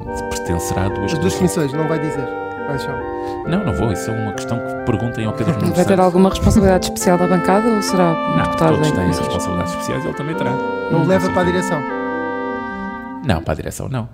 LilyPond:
<<
  \new Staff \with { instrumentName = "Flute" } { \time 4/4 \key f \major \tempo 4 = 72 bes''8 g''8 bes''8 g''8 bes''8 g''8 bes''8 g''8 | f''8 g''8 f''8 g''8 c'''8 g''8 c'''8 g''8 | a''1 | bes''2.~ bes''8 r8 | }
  \new Staff \with { instrumentName = "Oboe" } { \time 4/4 \key f \major g''8 bes''8 g''8 bes''8 g''8 bes''8 g''8 bes''8 | f''8 g''8 f''8 g''8 e''8 c''8 e''8 c''8 | a'4 d''4 c''8 d''4 c''16 a'16 | bes'4 a'4 g'4.~ g'16 r16 | }
  \new Staff \with { instrumentName = "Clarinet" } { \time 4/4 \key f \major r8 f'4 g'8 a'8 bes'4 f'8 | a'4 g'2~ g'8 r8 | f16 a16 c'16 f'16 c'16 a16 f16 a16 c'16 f'16 c'16 a16 f16 a16 c'16 f'16 | g16 bes16 c'16 e'16 c'16 bes16 g16 bes16 c'16 e'16 c'16 bes16 g16 bes16 c'16 e'16 | }
  \new Staff \with { instrumentName = "French horn" } { \time 4/4 \key f \major bes8 d'8 bes8 d'8 bes8 d'8 bes8 d'8 | g8 c'8 c4 d8 e4 a8 | c'1 | c'2.~ c'8 r8 | }
  \new Staff \with { instrumentName = "Bassoon" } { \clef bass \time 4/4 \key f \major g,4 g,4 g,4 g,4 | c4 c4 c4 c4 | f,4 r4 c,4 r4 | g,4 r4 g,4 r4 | }
>>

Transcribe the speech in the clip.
pertencerá a duas As duas comissões, não vai dizer. Quais são? Não, não vou. Isso é uma questão que perguntem ao Pedro Nuno Vai ter alguma responsabilidade especial na bancada ou será um não, deputado todos têm responsabilidades especiais e ele também terá. Não hum, leva para a direção? Não, para a direção não.